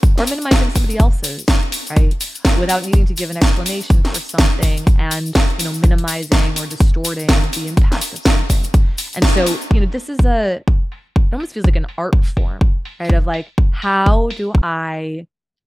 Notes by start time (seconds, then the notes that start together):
0.03 kick, closed hi-hat, shaker
0.18 snare, closed hi-hat
0.27 open hi-hat, shaker
0.41 closed hi-hat, shaker
0.51 kick, snare, closed hi-hat, shaker
0.75 kick, open hi-hat, shaker
0.90 closed hi-hat, shaker
0.99 kick, closed hi-hat, shaker
1.24 open hi-hat, shaker
1.39 closed hi-hat, shaker
1.48 kick, snare, closed hi-hat, shaker
1.63 closed hi-hat
1.72 open hi-hat, shaker
1.87 closed hi-hat, shaker
1.96 kick, closed hi-hat, shaker
2.11 closed hi-hat
2.21 open hi-hat, shaker
2.35 closed hi-hat, shaker
2.45 kick, snare, closed hi-hat, shaker
2.69 open hi-hat, shaker
2.83 closed hi-hat, shaker
2.93 kick, closed hi-hat, shaker
3.17 open hi-hat, shaker
3.32 shaker
3.41 kick, snare, closed hi-hat, shaker
3.57 closed hi-hat
3.66 open hi-hat, shaker
3.81 shaker
3.90 kick, closed hi-hat, shaker
4.05 snare, closed hi-hat
4.14 open hi-hat, shaker
4.29 closed hi-hat, shaker
4.38 kick, snare, closed hi-hat, shaker
4.62 kick, open hi-hat, shaker
4.77 closed hi-hat, shaker
4.87 kick, closed hi-hat, shaker
5.11 open hi-hat, shaker
5.26 shaker
5.35 kick, snare, closed hi-hat, shaker
5.50 closed hi-hat
5.59 open hi-hat, shaker
5.74 shaker
5.84 kick, closed hi-hat, shaker
5.98 closed hi-hat
6.08 open hi-hat, shaker
6.23 closed hi-hat, shaker
6.32 kick, snare, closed hi-hat, shaker
6.56 open hi-hat, shaker
6.70 closed hi-hat, shaker
6.80 kick, closed hi-hat, shaker
7.04 open hi-hat, shaker
7.19 shaker
7.29 kick, snare, closed hi-hat, shaker
7.44 closed hi-hat
7.53 open hi-hat, shaker
7.67 shaker
7.77 kick, closed hi-hat, shaker
7.92 snare, closed hi-hat
8.01 open hi-hat, shaker
8.16 closed hi-hat, shaker
8.25 kick, snare, closed hi-hat, shaker
8.50 kick, open hi-hat, shaker
8.64 closed hi-hat, shaker
8.74 kick, closed hi-hat, shaker
8.98 open hi-hat, shaker
9.13 closed hi-hat, shaker
9.22 kick, snare, closed hi-hat, shaker
9.37 closed hi-hat
9.47 open hi-hat, shaker
9.61 shaker
9.71 kick
9.95 open hi-hat
10.19 kick
10.43 open hi-hat
10.68 kick
10.92 open hi-hat
11.16 kick
11.40 open hi-hat
11.64 kick
11.88 open hi-hat
12.13 kick
12.37 kick, open hi-hat
12.61 kick
12.85 open hi-hat
13.10 kick
13.34 open hi-hat
13.58 kick
13.82 open hi-hat
14.06 kick
14.30 open hi-hat
14.55 kick